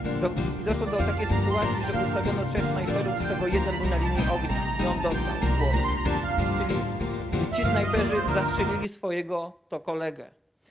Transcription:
X:1
M:4/4
L:1/8
Q:"Swing" 1/4=190
K:Gm
V:1 name="Accordion"
z4 z d f a | b c' (3b a g f B z2 | f A d f g a b =b | b a g a b3 a |
g a b =b (3_b c' b a f- | f2 z4 z =e | f e d c B3 z |]
V:2 name="Steel-string acoustic guitar"
[D,F,B,DG] z [D,F,B,DG] z [D,F,B,DG] z [D,F,B,DG] z | [D,F,B,DG] z [D,F,B,DG] z [D,F,B,DG] z [D,F,B,DG] z | [D,F,B,DG] z [D,F,B,DG] z [D,F,B,DG] z [D,F,B,DG] z | [C,G,B,EG] z [C,G,B,EG] z [C,G,B,EG] z [C,G,B,EG] z |
[D,F,B,DG] z [D,F,B,DG] z [D,F,B,DG] z [D,F,B,DG] z | [D,F,B,DG] z [D,F,B,DG] z [D,F,B,DG] z [D,F,B,DG] z | [D,F,B,DG] z [D,F,B,DG] z [D,F,B,DG] z [D,F,B,DG] z |]
V:3 name="Upright bass" clef=bass
B,,,2 C,, z D,,2 F,,2 | G,,2 A,,2 B,,2 C,2 | D,2 B,,2 F,, z D,,2 | C,,2 B,,,2 A,,,2 G,,,2 |
B,,,2 C,,2 D,,2 F,,2 | G,,2 A,,2 B,, z F,, z | G,,2 E,,2 D,,2 F,,2 |]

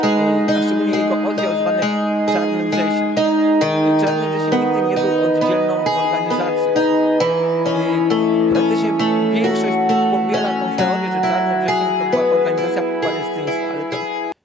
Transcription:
X:1
M:4/4
L:1/8
Q:1/4=67
K:E
V:1 name="Twelve-string acoustic guitar"
G, D G, D G, G G, D | D, D B, D B, G B, D | E, C A, C A, F A, C | F, E G B, E G E G |]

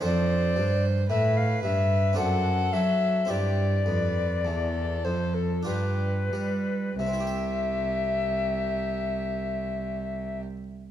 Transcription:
X:1
M:3/4
L:1/16
Q:1/4=49
K:C
V:1 name="Recorder"
d4 e f e2 ^f2 e2 | d6 c A B4 | e12 |]
V:2 name="Violin"
c4 B4 A4 | G2 B2 A4 G2 z2 | G12 |]
V:3 name="Harpsichord"
[CDA]8 [CDA]4 | [CEG]8 [DFG]4 | [C,CEGe]12 |]
V:4 name="Harpsichord" clef=bass
F,,2 G,,2 A,,2 G,,2 ^F,,2 ^F,2 | G,,2 F,,2 E,,2 F,,2 G,,2 G,2 | z12 |]
V:5 name="Cello" clef=bass
F,,2 G,,2 A,,2 G,,2 ^F,,2 ^F,2 | G,,2 F,,2 E,,2 F,,2 G,,2 G,2 | C,,12 |]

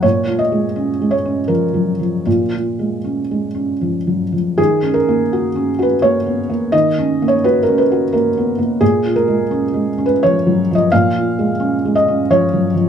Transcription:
X:1
M:3/4
L:1/16
Q:1/4=85
K:Ebm
V:1 name="Felt piano"
d2 e4 d2 B4 | F8- F2 z2 | A2 B4- B c d4 | e3 d c B c2 B4 |
A2 B4- B c d3 e | f6 e2 d4 |]
V:2 name="Felt piano"
(3B,,2 F2 A,2 (3D2 A,2 D2 (3F,2 G,2 F,2 | (3B,,2 F2 A,2 (3D2 A,2 D2 (3F,2 G,2 F,2 | (3E,2 D2 B,2 (3G2 D2 G2 (3B,2 C2 B,2 | (3E,2 D2 B,2 (3G2 D2 G2 (3B,2 C2 B,2 |
(3B,,2 F2 A,2 (3D2 A,2 D2 (3F,2 G,2 F,2 | (3B,,2 F2 A,2 (3D2 A,2 D2 (3F,2 G,2 F,2 |]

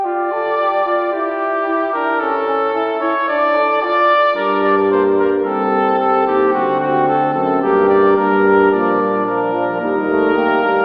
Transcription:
X:1
M:4/4
L:1/8
Q:1/4=111
K:Gm
V:1 name="Trumpet"
d4 G3 B | A3 ^c d2 d2 | B d c B A2 A G | ^F F A A G d B2 |
d2 B2 B4 |]
V:2 name="Flugelhorn"
F A G F =E2 E D | ^C C =E E D A F z | D2 B,2 C4- | C4 B,2 D2 |
D4 E2 G D |]
V:3 name="Trombone" clef=bass
z8 | z8 | z8 | z8 |
F, G, F, F, G, A, B,2 |]
V:4 name="Bass trombone" clef=bass
z8 | z8 | G,,4 C,,3 E,, | D,,3 ^F,, G,,2 G,,2 |
B,,4 E,,3 G,, |]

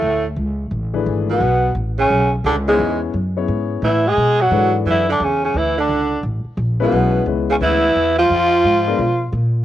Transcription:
X:1
M:4/4
L:1/8
Q:"Swing" 1/4=174
K:Bdor
V:1 name="Grand piano"
z4 z [E,A,DGB]3 | z6 z [B,CEGc]- | [B,CEGc]2 z [B,CEGc]3 z2 | z2 [E,DGAB]3 z3 |
z6 z [G,B,CEB]- | [G,B,CEB]2 [G,B,CEB]3 z3 | z3 [G,B,D^E^A] z4 |]
V:2 name="Tenor saxophone"
A, z6 B,- | B,2 z C2 z D G,- | G, z4 z E G- | G F2 z E D C C |
E D3 z3 B,- | B,2 z C E3 ^E- | ^E6 z2 |]
V:3 name="Tenor saxophone" clef=bass
A,, z6 B,,- | B,,2 z C,2 z D, G,,- | G,, z4 z E, G,- | G, F,2 z E, D, C, C, |
E, D,3 z3 B,,- | B,,2 z C, E,3 ^E,- | ^E,6 z2 |]
V:4 name="Upright bass" clef=bass
D,,2 C,,2 A,,,2 G,,,2 | B,,,2 A,,,2 B,,,2 C,,2 | E,,2 F,,2 G,,2 A,,2 | B,,2 G,,2 F,,2 E,,2 |
D,,2 C,,2 A,,, z ^A,,,2 | B,,,2 C,,2 D,,2 E,,2 | ^E,,2 G,,2 B,,2 ^A,,2 |]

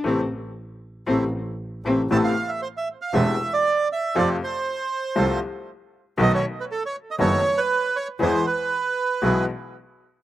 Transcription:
X:1
M:4/4
L:1/16
Q:1/4=117
K:Am
V:1 name="Bandoneon"
z16 | a f2 e c e2 f e3 d3 e2 | d2 c8 z6 | ^d ^c2 B A c2 d c3 B3 c2 |
c2 B8 z6 |]
V:2 name="Bandoneon"
[A,CE]2 z6 [A,CE]2 z4 [A,CE]2 | [B,CA]2 z6 [B,CA]2 z6 | [CFA]2 z6 [CFA]2 z6 | [B,^DA]2 z6 [B,DA]2 z6 |
[B,E^G]2 z6 [B,EG]2 z6 |]
V:3 name="Cello"
C2 z6 C2 z4 C2 | z16 | z16 | z16 |
z16 |]
V:4 name="Grand piano" clef=bass
[C,E,A,]2 z6 [C,E,A,]2 z4 [C,E,A,]2 | [A,,,A,,C,A,B,E]2 z6 [E,,,E,,C,A,B,E]2 z6 | [F,,C,F,A,F]2 z6 [C,,C,F,A,F]2 z6 | [B,,,B,,^D,A,B,^F]2 z6 [^F,,,^F,,D,A,B,F]2 z6 |
[E,,E,^G,B,^G]2 z6 [B,,,B,,E,G,B,G]2 z6 |]
V:5 name="Double bass" clef=bass
A,,,2 z6 A,,,2 z4 A,,,2 | A,,,2 z6 E,,,2 z6 | F,,2 z6 C,,2 z6 | B,,,2 z6 ^F,,,2 z6 |
E,,2 z6 B,,,2 z6 |]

